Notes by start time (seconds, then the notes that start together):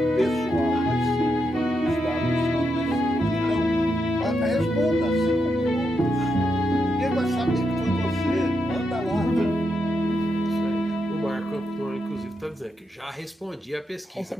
Already playing: E2 B2 B3 D#4 B4 D#5
0.18 B3 A4
0.52 E2 C#4 G#4
0.85 B2 B3
1.20 B3 D#4
1.54 B3 D#4 F#4
1.87 E2 E4
2.21 B2
2.54 C#4 D#5
2.87 B3 G#4
3.20 A1 B3 E4
3.55 E2
3.87 A3 E4
4.23 A3 B3 C#5
4.58 A1 B4
4.91 E2
5.27 B3 E4
5.62 B3 A4
5.99 B1 C#4 G#4
6.34 F#2
6.72 B3 C#4
7.09 B3 F#4
7.47 B1 E4
7.86 F#2
8.27 B3 C#4
8.68 B3 F#4
9.08 E2 G#3 E4
9.17 E3
9.24 B3
9.31 E4
9.37 G#4
9.44 D#5